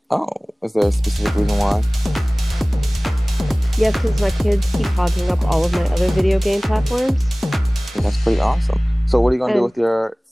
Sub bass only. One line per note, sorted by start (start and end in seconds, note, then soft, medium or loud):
1.04 1.15 A1 loud
1.16 1.26 A1 medium
1.49 1.60 A1 loud
1.61 1.71 A1 medium
1.94 2.05 A1 loud
2.06 2.16 A1 medium
2.39 2.50 A1 loud
2.50 2.61 A1 medium
2.83 2.94 A1 loud
2.95 3.06 A1 medium
3.28 3.39 A1 loud
3.40 3.50 A1 medium
3.73 3.84 A1 loud
3.85 3.95 A1 medium
4.18 4.29 A1 loud
4.29 4.40 A1 medium
4.62 4.74 A#1 loud
4.74 4.85 A#1 medium
5.07 5.18 A#1 loud
5.19 5.29 A#1 medium
5.52 5.63 A#1 loud
5.64 5.74 A#1 medium
5.97 6.08 A#1 loud
6.09 6.19 A#1 medium
7.98 9.29 A1 medium